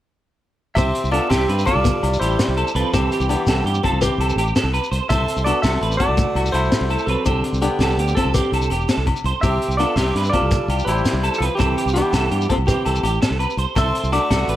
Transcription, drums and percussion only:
0.75 kick, closed hi-hat, low agogo, shekere
0.95 closed hi-hat, shekere
1.05 shekere
1.11 closed hi-hat, low agogo
1.30 snare, closed hi-hat, low agogo, shekere
1.49 closed hi-hat
1.59 shekere
1.65 kick, closed hi-hat, low agogo
1.85 kick, closed hi-hat, shekere
2.03 closed hi-hat, low agogo
2.14 shekere
2.21 closed hi-hat, low agogo, shekere
2.30 shekere
2.39 snare, closed hi-hat, shekere
2.57 closed hi-hat, low agogo, shekere
2.67 shekere
2.76 closed hi-hat
2.94 kick, closed hi-hat, low agogo, shekere
3.12 closed hi-hat, shekere
3.20 shekere
3.29 closed hi-hat, low agogo
3.47 snare, closed hi-hat, low agogo, shekere
3.67 closed hi-hat
3.74 shekere
3.84 kick, closed hi-hat, low agogo
4.02 kick, closed hi-hat, shekere
4.21 closed hi-hat, low agogo
4.29 shekere
4.38 closed hi-hat, low agogo, shekere
4.47 shekere
4.56 snare, closed hi-hat, shekere
4.74 closed hi-hat, low agogo, shekere
4.84 shekere
4.93 closed hi-hat
5.10 kick, closed hi-hat, low agogo, shekere
5.28 closed hi-hat, shekere
5.37 shekere
5.46 closed hi-hat, low agogo
5.63 snare, closed hi-hat, low agogo, shekere
5.83 closed hi-hat
5.92 shekere
6.00 kick, closed hi-hat, low agogo
6.17 kick, closed hi-hat, shekere
6.36 closed hi-hat, low agogo
6.46 shekere
6.54 closed hi-hat, low agogo
6.65 shekere
6.72 snare, closed hi-hat, shekere
6.90 closed hi-hat, low agogo, shekere
6.98 shekere
7.08 closed hi-hat
7.26 kick, closed hi-hat, low agogo, shekere
7.44 closed hi-hat, shekere
7.54 shekere
7.62 closed hi-hat, low agogo
7.81 snare, closed hi-hat, low agogo, shekere
7.90 shekere
7.99 closed hi-hat
8.08 shekere
8.17 kick, closed hi-hat, low agogo
8.35 kick, closed hi-hat, shekere
8.44 shekere
8.53 closed hi-hat, low agogo
8.62 shekere
8.70 closed hi-hat, low agogo
8.81 shekere
8.89 snare, closed hi-hat, shekere
9.07 kick, closed hi-hat, low agogo
9.16 shekere
9.26 closed hi-hat
9.43 kick, closed hi-hat, low agogo, shekere
9.62 closed hi-hat, shekere
9.71 shekere
9.79 closed hi-hat, low agogo
9.97 snare, closed hi-hat, low agogo, shekere
10.16 snare, closed hi-hat
10.25 shekere
10.33 kick, closed hi-hat, low agogo
10.51 kick, closed hi-hat, shekere
10.70 closed hi-hat, low agogo
10.79 shekere
10.87 closed hi-hat, low agogo, shekere
10.97 shekere
11.05 snare, closed hi-hat, shekere
11.23 closed hi-hat, low agogo, shekere
11.34 shekere
11.42 closed hi-hat
11.60 kick, closed hi-hat, low agogo, shekere
11.78 closed hi-hat, shekere
11.88 shekere
11.96 closed hi-hat, low agogo
12.13 snare, closed hi-hat, low agogo, shekere
12.32 closed hi-hat
12.41 shekere
12.50 kick, closed hi-hat, low agogo
12.68 kick, closed hi-hat, shekere
12.85 closed hi-hat, low agogo
12.95 shekere
13.03 closed hi-hat, low agogo, shekere
13.14 shekere
13.22 snare, closed hi-hat, shekere
13.40 closed hi-hat, low agogo, shekere
13.50 shekere
13.58 closed hi-hat
13.75 kick, closed hi-hat, low agogo, shekere
13.95 closed hi-hat, shekere
14.04 shekere
14.13 closed hi-hat, low agogo
14.30 snare, closed hi-hat, low agogo, shekere
14.49 closed hi-hat

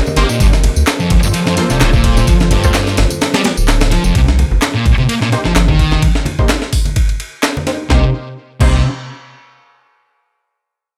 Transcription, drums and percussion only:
0.06 tambourine, high conga
0.16 snare, ride
0.29 tambourine
0.40 kick, ride, tambourine
0.53 snare, tambourine
0.64 ride, high conga, low conga
0.76 tambourine
0.87 snare, clap, ride, tambourine
1.00 tambourine
1.10 kick, ride
1.23 tambourine, high conga
1.33 ride, tambourine
1.46 snare, tambourine
1.57 snare, ride
1.70 snare, tambourine
1.81 snare, clap, ride, tambourine
1.93 kick, tambourine, high conga
2.04 kick, ride
2.17 snare, tambourine
2.27 kick, ride, tambourine
2.40 snare, tambourine
2.51 ride, high conga, low conga
2.64 kick, tambourine
2.74 snare, clap, ride, tambourine
2.87 snare, tambourine
2.97 snare, ride
3.10 ride, tambourine, high conga
3.21 snare, ride, tambourine
3.34 snare, ride, tambourine, high bongo
3.44 snare, ride, high bongo
3.57 tambourine
3.68 snare, clap, ride, tambourine
3.81 snare, ride, tambourine, high conga
3.92 snare, ride
4.04 tambourine
4.15 kick, ride
4.28 snare
4.39 ride, high conga
4.51 low conga
4.62 snare, clap, ride
4.86 kick, ride
4.98 high conga
5.09 ride
5.22 snare
5.32 snare, ride
5.45 snare
5.56 snare, clap, ride
5.69 kick, high conga
5.79 kick, ride
5.91 snare, low conga
6.02 kick, ride
6.15 snare
6.25 ride, high conga
6.39 kick, low conga
6.49 snare, clap, ride
6.62 snare
6.73 kick, open hi-hat
6.85 ride, high conga
6.96 kick, ride
7.09 ride
7.20 ride
7.43 snare, clap, ride
7.57 high conga
7.67 snare, ride
7.90 kick, snare
8.61 kick, crash

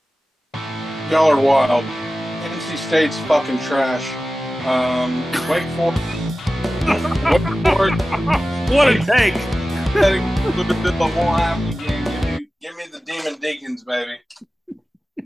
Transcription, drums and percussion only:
5.96 kick, crash
6.30 open hi-hat
6.47 kick
6.64 snare, open hi-hat
6.81 kick
6.98 open hi-hat
7.15 kick
7.32 kick, open hi-hat
7.66 kick, open hi-hat
7.99 kick, snare, open hi-hat
8.33 kick, open hi-hat
8.67 kick, crash
9.01 open hi-hat
9.19 kick
9.35 snare, open hi-hat
9.53 kick
9.70 open hi-hat
9.86 kick
10.03 kick, open hi-hat
10.37 kick, open hi-hat
10.70 snare, open hi-hat
10.87 kick
11.05 snare
11.21 floor tom
11.38 kick, crash
11.72 open hi-hat
11.89 kick
12.06 snare, open hi-hat
12.23 kick

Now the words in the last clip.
Y'all are wild. NC State's fucking trash. Um, Wake Forest. Wake Forest. what a take. It won't happen again. Give me, give me the Demon Deacons, baby.